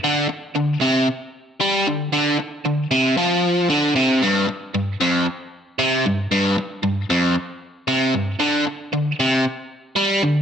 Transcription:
\new Staff \with { instrumentName = "Overdriven electric guitar" } { \clef bass \time 4/4 \key c \lydian \tempo 4 = 115 d8 r8 d8 c8 r4 g8 d8 | d8 r8 d8 c8 f4 d8 c8 | g,8 r8 g,8 f,8 r4 c8 g,8 | g,8 r8 g,8 f,8 r4 c8 g,8 |
d8 r8 d8 c8 r4 g8 d8 | }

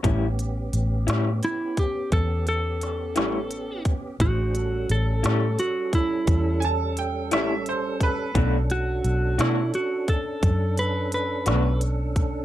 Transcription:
<<
  \new Staff \with { instrumentName = "Upright piano" } { \time 12/8 \key a \mixolydian \tempo 4. = 58 r1. | r2. r8 <gis'' a''>8 g''8 e''8 c''8 b'8~ | b'16 r1 r4. r16 | }
  \new Staff \with { instrumentName = "Electric slide guitar" } { \time 12/8 \key a \mixolydian r2 e'8 g'8 a'8 a'2 r8 | fis'4 a'4 fis'8 e'4 r2 r8 | r8 fis'4 e'8 fis'8 a'4 b'8 b'4 r4 | }
  \new Staff \with { instrumentName = "Tonewheel organ" } { \time 12/8 \key a \mixolydian <b cis' g'>1. | <d' gis' c''>8 <g cis' a'>1~ <g cis' a'>4. | <cis' d' a'>1. | }
  \new Staff \with { instrumentName = "Clean electric guitar" } { \time 12/8 \key a \mixolydian <a, g cis' e'>8 r4 <a, g cis' e'>8 r2 r8 <a, g cis' e'>8 r4 | r4. <a, g cis' e'>8 r2 r8 <a, g cis' e'>8 r4 | <b, a d' fis'>8 r4 <b, a d' fis'>8 r2 r8 <b, a d' fis'>8 r4 | }
  \new Staff \with { instrumentName = "Fingered electric bass" } { \clef bass \time 12/8 \key a \mixolydian a,,4 a,,8 a,8 r4 e,4. a,,4. | a,,4 a,,8 a,8 r4 e,4. a,,4. | b,,4 b,,8 b,8 r4 fis,4. b,,4. | }
  \new DrumStaff \with { instrumentName = "Drums" } \drummode { \time 12/8 <hh bd>8 hh8 hh8 <hh sn>8 hh8 <hh bd>8 <hh bd>8 hh8 <hh sn>8 <hh sn>8 hh8 <hh bd>8 | <hh bd>8 hh8 hh8 <hh sn>8 hh8 <hh bd>8 <hh bd>8 hh8 hh8 <hh sn>8 hh8 <hh bd>8 | <hh bd>8 hh8 hh8 <hh sn>8 hh8 <hh bd>8 <hh bd>8 hh8 hh8 <hh sn>8 hh8 <hh bd>8 | }
>>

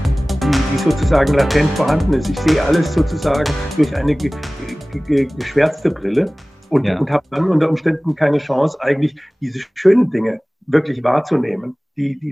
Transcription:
<<
  \new Staff \with { instrumentName = "Electric grand piano" } { \time 4/4 \key c \lydian \tempo 4 = 123 r8. <g c' d' g'>2 <g c' d' a'>4~ <g c' d' a'>16 | r8. <b d' g' b'>2~ <b d' g' b'>16 <b d' g' b'>8 r8 | r8. <a d' fis' a'>2~ <a d' fis' a'>16 <a d' fis' a'>8 r8 | r8. <g c' d' g'>2~ <g c' d' g'>16 <g c' d' g'>8 r8 |
r8. <g c' d' g'>2 <g c' d' a'>4~ <g c' d' a'>16 | }
  \new Staff \with { instrumentName = "Synth arpeggio sound" } { \clef bass \time 4/4 \key c \lydian d16 r16 g16 c'16 d16 r16 g16 d''16 d16 r16 g16 c'16 d16 r16 g16 c'16 | d16 r16 g16 b16 d16 r16 g16 d''16 d16 r16 g16 b16 d16 r16 g16 b16 | d16 r16 fis16 a16 d16 r16 fis16 d''16 d16 r16 fis16 a16 d16 r16 fis16 a16 | d16 r16 g16 c'16 d16 r16 g16 d''16 d16 r16 g16 c'16 d16 r16 g16 c'16 |
d16 r16 g16 c'16 d16 r16 g16 d''16 d16 r16 g16 c'16 d16 r16 g16 c'16 | }
  \new Staff \with { instrumentName = "Fingered electric bass" } { \clef bass \time 4/4 \key c \lydian c,16 c,16 c,16 c,16 g,,16 g,,16 r16 g,,16 c,16 c,16 c,16 c,16 g,,16 g,,16 r16 g,,16 | g,,16 g,16 g,,16 g,,16 d,16 d,16 r16 d,16 g,,16 g,,16 g,,16 g,,16 d,16 d,16 r16 d,16 | d,16 d,16 d,16 d,16 a,,16 a,,16 r16 a,,16 d,16 d,16 d,16 d,16 a,,16 a,,16 r16 a,,16 | c,16 g,,16 c,16 c,16 g,,16 g,,16 r16 g,,16 c,16 c,16 c,16 c,16 g,,16 g,,16 r16 g,,16 |
c,16 c,16 c,16 c,16 g,,16 g,,16 r16 g,,16 c,16 c,16 c,16 c,16 g,,16 g,,16 r16 g,,16 | }
  \new DrumStaff \with { instrumentName = "Drums" } \drummode { \time 4/4 <hh bd>16 hh16 hh16 hh16 <hc hh bd>16 hh16 hh16 hh16 <hh bd>16 hh16 hh16 hh16 <hc hh bd>16 hh16 hh16 hh16 | <hh bd>16 hh16 hh16 hh16 <hc hh bd>16 hh16 hh16 hh16 <hh bd>16 hh16 hh16 hh16 <hc hh bd>16 hh16 hh16 hh16 | <hh bd>16 hh16 hh16 hh16 <hc hh bd>16 hh16 hh16 hh16 <hh bd>16 hh16 hh16 hh16 <hc hh bd>16 hh16 hh16 hh16 | <hh bd>16 hh16 hh16 hh16 <hc hh bd>16 hh16 hh16 hh16 <hh bd>16 hh16 hh16 hh16 <hc hh bd>16 hh16 hh16 hh16 |
<hh bd>16 hh16 <hc hh>16 hh16 <hc hh bd>16 hh16 hh16 hh16 <hh bd>16 hh16 hh16 hh16 <hc hh bd>16 hh16 hh16 hh16 | }
>>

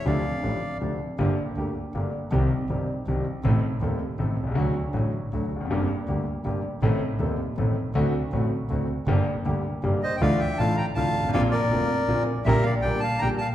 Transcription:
<<
  \new Staff \with { instrumentName = "Bandoneon" } { \time 3/4 \key d \minor \tempo 4 = 160 << { f''2 r4 | \key g \minor r2. | r2. | r2. |
r2. | r2. | r2. | r2. |
r2 r8 ees''16. g''32 | \key d \minor f''8 g''8 a''8 bes''8 a''4 | f''8 d''2 r8 | e''8 f''8 g''8 a''8 bes''8 a''8 | } \\ { d''2 r4 | r2. | r2. | r2. |
r2. | r2. | r2. | r2. |
r2 r8 c''8 | d''8 e''8 f''8 g''8 f''4 | d''8 bes'2 r8 | bes'8 d''8 d''8 f''8 g''8 f''8 | } >> }
  \new Staff \with { instrumentName = "Grand piano" } { \clef bass \time 3/4 \key d \minor <d, c d f a d'>8 r8 <a,, a, c f a d'>8 r8 <d, c d f a d'>8 r8 | \key g \minor <g,, g, d a bes g'>8 r8 <d, d a bes g'>8 r8 <g,, g, d a bes g'>8 r8 | <c, c ees g c' g'>8 r8 <g,, g, ees g c' g'>8 r8 <c, c ees g c' g'>8 r8 | <a,, a, ees a c' a'>8 r8 <ees,, ees, ees a c' a'>8 r8 <a,, a, ees a c' a'>8 r32 b,,32 c,32 cis,32 |
<d, d fis a fis'>8 r8 <a,, a, d fis a fis'>8 r8 <d, d fis a fis'>8 r32 e,32 f,32 fis,32 | <g,, g, d g bes g'>8 r8 <d, d g bes g'>8 r8 <g,, g, d g bes g'>8 r8 | <a,, a, ees a c' a'>8 r8 <ees,, ees, ees a c' a'>8 r8 <a,, a, ees a c' a'>8 r8 | <d, d a c' fis'>8 r8 <a,, a, d a c' fis'>8 r8 <d, d a c' fis'>8 r8 |
<g,, g, d g bes g'>8 r8 <d, d g bes g'>8 r8 <g,, g, d g bes g'>8 r8 | \key d \minor <d, d e a d' f'>8 r8 <a,, a, e a d' f'>8 r8 <d, d e a d' f'>8 r32 g,,32 gis,,32 a,,32 | <bes,, bes, d bes c' f'>8 r8 <f,, f, d bes c' f'>8 r8 <bes,, bes, d bes c' f'>8 r8 | <bes,, bes, d g bes g'>8 r8 <bes,, bes, d g bes g'>8 r8 <bes,, bes, d g bes g'>8 r8 | }
  \new Staff \with { instrumentName = "Double bass" } { \clef bass \time 3/4 \key d \minor d,8 r8 a,,8 r8 d,8 r8 | \key g \minor g,,8 r8 d,8 r8 g,,8 r8 | c,8 r8 g,,8 r8 c,8 r8 | a,,8 r8 ees,8 r8 a,,8 c,8 |
d,8 r8 a,,8 r8 d,8 f,,8 | g,,8 r8 d,8 r8 g,,8 r8 | a,,8 r8 ees,8 r8 a,,8 r8 | d,8 r8 a,,8 r8 d,8 r8 |
g,,8 r8 d,8 r8 g,,8 r8 | \key d \minor d,8 r8 a,,8 r8 d,8 gis,,8 | bes,,8 r8 f,,8 r8 bes,,8 r8 | bes,,8 r8 bes,,8 r8 bes,,8 r8 | }
>>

